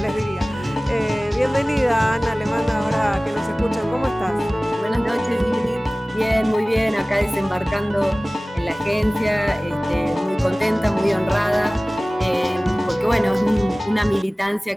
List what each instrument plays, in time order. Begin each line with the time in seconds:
Already playing: fingered electric bass F#1, steel-string acoustic guitar F#2 A3 C#4
0.08 clean electric guitar A4, snare, low agogo
0.18 fingered electric bass F#1, steel-string acoustic guitar G#4, clean electric guitar A4, muted conga, shekere
0.40 steel-string acoustic guitar C#3, clean electric guitar C#5, kick, snare, muted conga, high conga, low agogo, shekere
0.53 clean electric guitar B4
0.63 fingered electric bass C#2, steel-string acoustic guitar A3, clean electric guitar A4, snare, muted conga, shekere
0.76 clean electric guitar B4, snare, low agogo
0.86 steel-string acoustic guitar G#4, clean electric guitar B4, kick, shekere
0.99 fingered electric bass E1, snare
1.08 steel-string acoustic guitar C#4, clean electric guitar A4, snare, high conga, low agogo, shekere
1.22 clean electric guitar G#4, shekere
1.31 fingered electric bass F#1, steel-string acoustic guitar F#2 F#4, muted trumpet G#4, muted clean electric guitar stroke, kick, snare, muted conga, shekere
1.44 clean electric guitar B4, snare
1.53 steel-string acoustic guitar A3, clean electric guitar A4, muted trumpet A4, snare, low agogo, shekere
1.66 fingered electric bass F#1, clean electric guitar B4, shekere
1.77 muted steel-string acoustic guitar stroke, kick, snare, high conga, shekere
1.90 snare, low agogo
2.00 fingered electric bass F#1, steel-string acoustic guitar D4, muted trumpet F#4, clean electric guitar C#5, snare, muted conga, low conga, shekere
2.12 clean electric guitar B4, shekere
2.22 steel-string acoustic guitar F#2, muted trumpet A4, kick, snare, muted conga, low agogo, shekere
2.35 clean electric guitar B4
2.45 fingered electric bass A1, trumpet A3, steel-string acoustic guitar A3, muted trumpet D4, clean electric guitar A4, snare, muted conga, high conga, shekere
2.57 snare, low agogo
2.67 fingered electric bass F#1, steel-string acoustic guitar F#4, clean electric guitar B4, kick, high conga, shekere
2.80 snare, high conga
2.90 fingered electric bass G#1, trumpet A3, muted trumpet C#4, steel-string acoustic guitar D4, clean electric guitar C#5, snare, low conga, low agogo, shekere
3.03 clean electric guitar B4, low conga, shekere
3.13 fingered electric bass A1, steel-string acoustic guitar A2 C#4, clean electric guitar C#5, kick, snare, muted conga
3.26 snare
3.36 fingered electric bass E2, steel-string acoustic guitar A3, trumpet C#4, muted trumpet E4, clean electric guitar B4, snare, low agogo
3.59 steel-string acoustic guitar C#4, clean electric guitar A4, kick, high conga
3.71 snare, low agogo
3.81 fingered electric bass A1, steel-string acoustic guitar E3, muted trumpet E4, clean electric guitar G#4
3.86 trumpet C#4
3.95 clean electric guitar A4
4.04 trumpet C#4, muted trumpet F#4, clean electric guitar C#5, kick, snare, low agogo
4.27 steel-string acoustic guitar E2, trumpet E4, muted trumpet G#4, clean electric guitar B4, muted conga, high conga
4.39 clean electric guitar A4, snare, low agogo
4.50 steel-string acoustic guitar G#2, trumpet E4, muted trumpet A4, clean electric guitar C#5, kick, high conga
4.62 clean electric guitar A4, snare
4.72 steel-string acoustic guitar A2, clean electric guitar C#5, snare, muted conga, low agogo
4.86 clean electric guitar B4
4.95 fingered electric bass B1, steel-string acoustic guitar B2 D4, trumpet F#4, clean electric guitar A4, muted trumpet B4, kick, muted conga
5.07 clean electric guitar B4, snare
5.17 fingered electric bass F#2, steel-string acoustic guitar B3, snare, low agogo
5.31 clean electric guitar C#5
5.40 clean electric guitar B4, muted steel-string acoustic guitar stroke, kick, high conga
5.52 clean electric guitar B4, snare, low agogo
5.63 fingered electric bass B1, steel-string acoustic guitar D3, high conga
5.76 clean electric guitar A4
5.86 clean electric guitar B4, kick, snare, muted conga, low agogo
6.08 steel-string acoustic guitar F#2 B3, clean electric guitar B4, snare, muted conga
6.21 snare, low agogo
6.31 steel-string acoustic guitar A2, clean electric guitar F#4, kick, high conga
6.43 snare
6.54 steel-string acoustic guitar G#2, clean electric guitar G#4, low agogo
6.66 clean electric guitar B4
6.76 fingered electric bass F#1, steel-string acoustic guitar F#2 C#4, clean electric guitar C#5, kick, muted conga
6.88 snare
6.98 fingered electric bass C#2, steel-string acoustic guitar A3, clean electric guitar B4, snare, low agogo
7.21 steel-string acoustic guitar C#4, clean electric guitar A4, kick, snare, high conga
7.33 snare, low agogo
7.44 fingered electric bass F#1, steel-string acoustic guitar F#3, clean electric guitar G#4, snare
7.57 clean electric guitar A4
7.67 clean electric guitar C#5, kick, snare, muted conga, low agogo
7.90 steel-string acoustic guitar C#3 A3, clean electric guitar B4, high conga
8.01 clean electric guitar A4, snare, low agogo
8.12 steel-string acoustic guitar B3, clean electric guitar C#5, kick, high conga
8.24 steel-string acoustic guitar C#4, clean electric guitar A4, snare
8.35 steel-string acoustic guitar G#4, clean electric guitar C#5, snare, muted conga, low agogo
8.47 clean electric guitar B4
8.57 fingered electric bass F#1, steel-string acoustic guitar F#2 D4, clean electric guitar A4, kick, muted conga
8.70 clean electric guitar B4, snare
8.80 fingered electric bass A1, steel-string acoustic guitar A3, snare, low agogo
8.93 clean electric guitar C#5
9.02 steel-string acoustic guitar D4, clean electric guitar B4, kick, snare, high conga
9.15 clean electric guitar B4, snare, low agogo
9.25 fingered electric bass F#1, steel-string acoustic guitar D3, snare, high conga
9.38 clean electric guitar A4
9.48 clean electric guitar B4, kick, snare, low agogo
9.71 steel-string acoustic guitar F#2 A3, trumpet A3, muted trumpet D4, clean electric guitar B4, muted conga
9.83 snare, low agogo
9.93 steel-string acoustic guitar D4, clean electric guitar F#4, kick, high conga
10.06 snare
10.16 steel-string acoustic guitar F#4, clean electric guitar G#4, snare, muted conga, low agogo
10.28 clean electric guitar A4
10.38 fingered electric bass A1, steel-string acoustic guitar A2 C#4, trumpet A3, muted trumpet C#4, clean electric guitar C#5, kick, snare, muted conga, shekere
10.52 snare
10.61 fingered electric bass E2, steel-string acoustic guitar A3, trumpet C#4, muted trumpet E4, clean electric guitar B4, snare, low agogo, shekere
10.75 shekere
10.84 steel-string acoustic guitar C#4, clean electric guitar A4, kick, high conga, shekere
10.97 snare, low agogo, shekere
11.06 fingered electric bass A1, steel-string acoustic guitar E3, clean electric guitar G#4, shekere
11.19 clean electric guitar A4
11.29 trumpet C#4, muted trumpet F#4, clean electric guitar C#5, kick, snare, low agogo, shekere
11.38 trumpet C#4, muted trumpet E4
11.43 trumpet D4, muted trumpet F#4, shekere
11.51 steel-string acoustic guitar E2 A3, clean electric guitar B4, snare, high conga, shekere
11.64 trumpet C#4, muted trumpet E4, clean electric guitar A4, snare, low agogo, shekere
11.75 steel-string acoustic guitar C#4, clean electric guitar C#5, kick, high conga, shekere
11.87 clean electric guitar A4, snare, shekere
11.98 trumpet D4, steel-string acoustic guitar E4, muted trumpet F#4, clean electric guitar C#5, snare, muted conga, low agogo
12.10 clean electric guitar B4
12.20 fingered electric bass B1, steel-string acoustic guitar D4, clean electric guitar A4, kick, muted conga, shekere
12.33 clean electric guitar B4, snare
12.42 fingered electric bass F#2, steel-string acoustic guitar B3, snare, low agogo, shekere
12.56 clean electric guitar C#5, shekere
12.66 steel-string acoustic guitar D4, clean electric guitar B4, kick, snare, high conga, shekere
12.78 clean electric guitar B4, snare, low agogo, shekere
12.88 fingered electric bass B1, steel-string acoustic guitar D3, trumpet F#4, muted trumpet B4, high conga, shekere
13.01 clean electric guitar A4
13.11 clean electric guitar B4, kick, snare, muted conga, low agogo, shekere
13.25 shekere
13.34 steel-string acoustic guitar F#2 B3, clean electric guitar B4, muted conga, shekere
13.46 snare, low agogo
13.56 steel-string acoustic guitar A2, clean electric guitar F#4, kick, high conga, shekere
13.69 snare, shekere
13.79 steel-string acoustic guitar G#2, clean electric guitar G#4, muted conga, low agogo, shekere
13.91 clean electric guitar B4
14.01 fingered electric bass F#1, steel-string acoustic guitar F#2, clean electric guitar C#5, muted steel-string acoustic guitar stroke, kick, muted conga, shekere
14.14 snare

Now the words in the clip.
les diría. Eh, bienvenida, Ana, le manda ahora que nos escuchan. ¿Cómo estás? Buenas noches, Ingrid. Bien, muy bien, acá desembarcando en la agencia, este, muy contenta, muy honrada, porque bueno, es una militancia